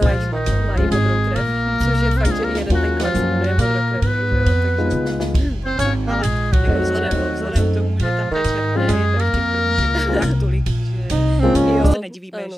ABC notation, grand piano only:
X:1
M:3/4
L:1/8
Q:"Swing" 1/4=136
K:Bbm
V:1 name="Grand piano"
z3 [A,CDF] z2 | z4 [A,C=DF]2 | [G,B,DF] z [G,B,DF] z3 | z3 [A,_CEF]3 |
z6 | [=A,CEG]2 [A,CE=A] z [A,CEA] z | z3 [A,CDF] z2 | z3 [A,CDF] z2 |
z3 [A,B,CDF]3 |]